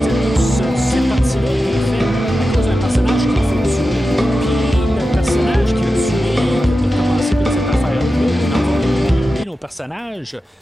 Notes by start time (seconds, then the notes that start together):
Already playing: A3
0.08 B1 G2 F3 B3 D4, ride, shaker
0.23 shaker
0.36 C2 C3 G3 A3 B3 E4, kick, ride, shaker
0.49 shaker
0.63 B3, ride, shaker
0.77 C2 G3 B3 E4, shaker
0.90 C3 G3 B3 C4 E4, ride, shaker
1.04 shaker
1.18 C2 C3 G3 B3 E4, kick, ride, shaker
1.31 G3 B3 E4, shaker
1.46 ride, shaker
1.58 G3 B3 E4, shaker
1.72 A1 C3 G3 B3 E4, ride, shaker
1.85 G3 B3 E4, shaker
1.99 C3 G3 A3 B3 E4, cross-stick, ride, shaker
2.14 shaker
2.26 F#1 C3 G3 B3 E4, ride, shaker
2.40 shaker
2.53 G1 G2 F3 A3 B3 D4, kick, ride, tambourine, shaker
2.67 shaker
2.81 B3, ride, tambourine, shaker
2.93 B1 F3 B3 D4, kick, shaker
3.07 G2 F3 B3 D4, cross-stick, ride, tambourine, shaker
3.22 shaker
3.35 G1 G2 F3 A3 B3 D4, kick, cross-stick, ride, shaker
3.50 shaker
3.63 D2 G3, ride, tambourine, shaker
3.76 F3 B3 D4, shaker
3.89 B1 G2 F3 B3 D4, ride, tambourine, shaker
4.03 F3 B3 D4, shaker
4.18 B1 G2 F3 A3 B3 D4, cross-stick, ride, tambourine, shaker
4.32 shaker
4.44 C#2 G2 F3 B3 D4, ride, tambourine, shaker
4.59 shaker
4.72 D2 D3 A3 C4 F4, kick, ride, tambourine, shaker
4.86 shaker
5.00 B3, ride, tambourine, shaker
5.13 D2 A3 C4 F4, kick, shaker
5.27 D3 A3 B3 C4 F4, cross-stick, ride, tambourine, shaker
5.41 shaker
5.54 B1 D3 A3 C4 F4, kick, ride, tambourine, shaker
5.68 shaker
5.83 ride, tambourine, shaker
5.95 A3 C4 F4, shaker
6.08 A1 D3 A3 C4 F4, ride, tambourine, shaker
6.16 G3
6.21 A3 C4 F4, shaker
6.35 D3 A3 B3 C4 F4, cross-stick, ride, tambourine, shaker
6.51 shaker
6.62 G1 G2 F3 B3 D4, kick, ride, tambourine, shaker
6.78 shaker
6.89 G2 F3 B3 D4, ride, tambourine, shaker
7.05 shaker
7.18 D4, ride, tambourine, shaker
7.30 G1 F3 B3 D4, kick, shaker
7.44 G2 F3 B3 D4, cross-stick, ride, tambourine, shaker
7.59 shaker
7.71 B1 G2 F3 B3 C4 D4, kick, cross-stick, ride, shaker
7.85 F3 B3 D4, shaker
8.00 D2 B3, ride, shaker
8.12 F3 B3 D4, shaker
8.26 F2 G2 F3 B3 D4, ride, tambourine, shaker
8.40 F3 B3 D4, shaker
8.45 A3
8.53 D2 G2 F3 G3 B3 D4, cross-stick, ride, tambourine, shaker
8.68 shaker
8.80 B1 G2 F3 B3 D4, ride, tambourine, shaker
8.96 shaker
9.08 C2 C3 G3 B3 E4, kick, ride, tambourine, shaker
9.22 shaker
9.36 ride, tambourine, shaker